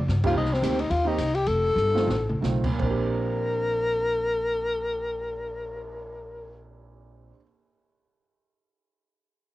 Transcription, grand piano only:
0, 0, Header, 1, 2, 480
1, 0, Start_track
1, 0, Key_signature, -2, "major"
1, 0, Tempo, 275482
1, 605, Time_signature, 4, 2, 24, 8
1, 2544, Tempo, 321716
1, 3984, Tempo, 381194
1, 12952, End_track
2, 0, Start_track
2, 0, Title_t, "Grand piano"
2, 0, Program_c, 0, 0
2, 409, Note_on_c, 0, 55, 64
2, 413, Note_on_c, 0, 51, 67
2, 423, Note_on_c, 0, 58, 59
2, 428, Note_on_c, 0, 67, 77
2, 438, Note_on_c, 0, 60, 56
2, 584, Note_off_c, 0, 55, 0
2, 586, Note_off_c, 0, 51, 0
2, 592, Note_off_c, 0, 58, 0
2, 594, Note_off_c, 0, 67, 0
2, 599, Note_off_c, 0, 60, 0
2, 1072, Note_on_c, 0, 51, 57
2, 1073, Note_on_c, 0, 58, 50
2, 1079, Note_on_c, 0, 60, 54
2, 1098, Note_on_c, 0, 67, 70
2, 1322, Note_off_c, 0, 51, 0
2, 1322, Note_off_c, 0, 58, 0
2, 1325, Note_off_c, 0, 60, 0
2, 1334, Note_off_c, 0, 67, 0
2, 1817, Note_on_c, 0, 51, 65
2, 1830, Note_on_c, 0, 58, 58
2, 1845, Note_on_c, 0, 60, 59
2, 1855, Note_on_c, 0, 67, 70
2, 2009, Note_off_c, 0, 51, 0
2, 2016, Note_off_c, 0, 58, 0
2, 2023, Note_off_c, 0, 60, 0
2, 2029, Note_off_c, 0, 67, 0
2, 3265, Note_on_c, 0, 51, 59
2, 3272, Note_on_c, 0, 57, 57
2, 3275, Note_on_c, 0, 60, 55
2, 3278, Note_on_c, 0, 65, 67
2, 3451, Note_off_c, 0, 51, 0
2, 3454, Note_off_c, 0, 57, 0
2, 3456, Note_off_c, 0, 60, 0
2, 3457, Note_off_c, 0, 65, 0
2, 3962, Note_on_c, 0, 51, 49
2, 3974, Note_on_c, 0, 57, 48
2, 3983, Note_on_c, 0, 60, 45
2, 3991, Note_on_c, 0, 65, 52
2, 4213, Note_off_c, 0, 51, 0
2, 4218, Note_off_c, 0, 57, 0
2, 4222, Note_off_c, 0, 60, 0
2, 4226, Note_off_c, 0, 65, 0
2, 4278, Note_on_c, 0, 46, 58
2, 4350, Note_on_c, 0, 58, 53
2, 4431, Note_on_c, 0, 60, 56
2, 4508, Note_on_c, 0, 62, 47
2, 4587, Note_on_c, 0, 67, 63
2, 10099, Note_off_c, 0, 46, 0
2, 10135, Note_off_c, 0, 58, 0
2, 10176, Note_off_c, 0, 60, 0
2, 10214, Note_off_c, 0, 62, 0
2, 10254, Note_off_c, 0, 67, 0
2, 12952, End_track
0, 0, End_of_file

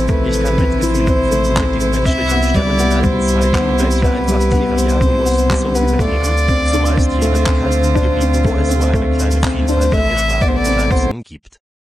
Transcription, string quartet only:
0, 0, Header, 1, 2, 480
1, 0, Start_track
1, 0, Tempo, 491803
1, 89, Time_signature, 4, 2, 24, 8
1, 10847, End_track
2, 0, Start_track
2, 0, Title_t, "String quartet"
2, 0, Program_c, 0, 48
2, 0, Note_on_c, 0, 48, 74
2, 0, Note_on_c, 0, 53, 73
2, 0, Note_on_c, 0, 57, 67
2, 0, Note_on_c, 0, 64, 86
2, 1964, Note_off_c, 0, 53, 0
2, 1967, Note_off_c, 0, 57, 0
2, 2001, Note_on_c, 0, 55, 69
2, 2002, Note_on_c, 0, 67, 67
2, 5804, Note_off_c, 0, 64, 0
2, 5806, Note_off_c, 0, 55, 0
2, 5807, Note_off_c, 0, 67, 0
2, 5808, Note_off_c, 0, 48, 0
2, 5842, Note_on_c, 0, 60, 75
2, 5844, Note_on_c, 0, 50, 74
2, 5844, Note_on_c, 0, 57, 71
2, 5844, Note_on_c, 0, 65, 88
2, 9647, Note_off_c, 0, 60, 0
2, 9648, Note_off_c, 0, 50, 0
2, 9648, Note_off_c, 0, 65, 0
2, 9678, Note_on_c, 0, 69, 68
2, 9684, Note_on_c, 0, 48, 80
2, 9685, Note_on_c, 0, 64, 77
2, 10847, Note_off_c, 0, 48, 0
2, 10847, Note_off_c, 0, 57, 0
2, 10847, Note_off_c, 0, 64, 0
2, 10847, Note_off_c, 0, 69, 0
2, 10847, End_track
0, 0, End_of_file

